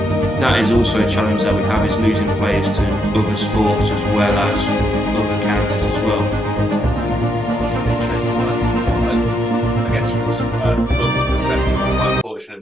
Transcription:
Already playing: D#3 A#3 D#4 G4 A#4 D#5
0.10 G2 D#3 D#4
0.22 G1 G2 G3 D4
0.36 G2 D#4
0.48 G1 G2 D#3 D#4
0.61 G2 G3 A#3 D4
0.74 G1 G2 D#3 D#4, taiko
0.87 G2 G3 A#3 D4
0.99 G1 G2 G3 A#3 D#4
1.12 G2 D#3 D#4
1.26 G2
1.37 G2 G3 A#3 D#4
1.50 G1 G2 D#3 D#4
1.62 G2 D4 D#4
1.75 G1 G2 D#3 D#4, taiko
1.89 G2 D4 D#4
2.01 G1 G2 G3 D#4
2.14 G2 D#3 D#4
2.26 G1 G2 G3 D4
2.39 G2 D#4
2.52 G1 G2 D#3 D#4
2.65 G2 G3 A#3 D4
2.77 G#1 G#2 D#3 G#3 C4 D#4 G#4 C5 D#5, taiko
2.91 G#2 G#3 D4 D#4
3.02 G#1 G#2 G#3 D#4
3.16 G#2 G#3 D#4
3.28 G#2
3.41 G#2 G#3 D#4
3.54 G#1 G#2 G#3 D#4
3.66 G#2 D4 G#4
3.79 G#1 G#2 G#3 D#4, taiko
3.90 G#2 D4 G#4
4.04 G#1 G#2 C4 D#4
4.17 G#2 G#3 D#4
4.29 G#1 G#2 C4 D4
4.42 G#2 D#4 G#4
4.54 G#1 G#2 G#3 D#4
4.68 G#2 G#3 D4 D#4
4.79 G#1 G#2 G#3 D#4, taiko
4.93 G#2 G#3 D4 D#4
5.05 G#1 G#2 G#3 D#4
5.18 G#2 G#3 D#4
5.32 G#2
5.43 G#2 G#3 D#4
5.56 G#1 G#2 G#3 D#4
5.69 G#2 D4 G#4
5.81 G#1 G#2 G#3 D#4, taiko
5.94 G#2 D4 G#4
6.07 G#1 G#2 C4 D#4
6.20 G#2 G#3 D#4
6.32 G#1 G#2 C4 D4
6.45 G#2 D#4 G#4
6.57 G#1 G#2 G#3 D#4
6.71 G#2 G#3 D4 D#4
6.83 A#1 A#2 F3 A#3 D4 F4 A#4 D5, taiko
6.96 A#2 A#3 C4 F4
7.09 A#1 A#2 A#3 D4 F4
7.21 A#2 A#3 D4
7.34 A#2
7.48 A#2 A#3 D4 F4
7.60 A#1 A#2 A#3 D4
7.73 A#2 C4 A#4
7.85 A#1 A#2 A#3 D4, taiko
7.98 A#2 C4 A#4
8.10 A#1 A#2 D4
8.23 A#2 A#3 D4
8.36 A#1 A#2 C4 D4
8.49 A#2 D4 A#4
8.61 A#1 A#2 A#3 D4
8.74 A#2 A#3 C4 F4
8.87 A#1 A#2 A#3 D4, taiko
8.99 A#2 A#3 C4 F4
9.12 A#1 A#2 A#3 D4 F4
9.25 A#2 A#3 D4
9.37 A#2
9.51 A#2 A#3 D4 F4
9.63 A#1 A#2 A#3 D4
9.76 A#2 C4 A#4
9.88 A#1 A#2 A#3 D4, taiko
10.01 A#2 C4 A#4
10.14 A#1 A#2 D4
10.26 A#2 A#3 D4
10.40 A#1 A#2 C4 D4
10.52 A#2 D4 A#4
10.64 A#1 A#2 A#3 D4
10.77 A#2 A#3 C4 F4
10.90 C2 C3 D#3 G3 C4 D#4 G4 D5 D6, taiko
11.03 C3 G3
11.16 C3 G3
11.28 C2 C3, taiko
11.42 C3 G3 A#4 A#5
11.54 C2 C4
11.59 C5 C6
11.67 C2 C3, taiko
11.75 C3 D5 D6
11.80 G3
11.92 C2 C3 D#5 D#6
12.05 C2
12.17 C3 G3

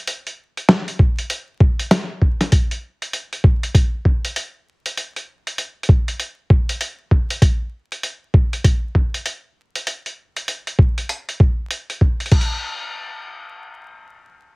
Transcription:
0.07 closed hi-hat
0.27 closed hi-hat
0.57 closed hi-hat
0.69 snare
0.88 closed hi-hat
0.99 kick
1.19 closed hi-hat
1.30 closed hi-hat
1.60 kick
1.80 closed hi-hat
1.91 snare, closed hi-hat
2.22 kick
2.41 snare, closed hi-hat
2.52 kick, closed hi-hat
2.71 closed hi-hat
3.02 closed hi-hat
3.13 closed hi-hat
3.33 closed hi-hat
3.44 kick
3.63 closed hi-hat
3.75 kick, closed hi-hat
4.05 kick
4.25 closed hi-hat
4.36 closed hi-hat
4.86 closed hi-hat
4.97 closed hi-hat
5.16 closed hi-hat
5.47 closed hi-hat
5.58 closed hi-hat
5.83 closed hi-hat
5.89 kick
6.08 closed hi-hat
6.20 closed hi-hat
6.50 kick
6.69 closed hi-hat
6.81 closed hi-hat
7.11 kick
7.30 closed hi-hat
7.42 kick, closed hi-hat
7.92 closed hi-hat
8.03 closed hi-hat
8.34 kick
8.53 closed hi-hat
8.64 kick, closed hi-hat
8.95 kick
9.14 closed hi-hat
9.26 closed hi-hat
9.75 closed hi-hat
9.87 closed hi-hat
10.06 closed hi-hat
10.37 closed hi-hat
10.48 closed hi-hat
10.67 closed hi-hat
10.79 kick
10.98 closed hi-hat
11.09 closed hi-hat
11.29 closed hi-hat
11.40 kick
11.71 closed hi-hat
11.90 closed hi-hat
12.01 kick
12.20 closed hi-hat
12.26 closed hi-hat
12.32 kick, closed hi-hat, crash
12.41 closed hi-hat

